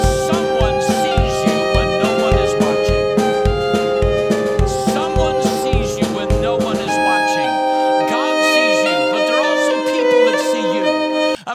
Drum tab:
SD |--o---o---o---oo|--o---oo-oo--ooo|--oo--o--oo-o-oo|----------------|
BD |o---o---o---o---|o---o---o---o---|o---o---o---o---|----------------|

SD |----------------|
BD |----------------|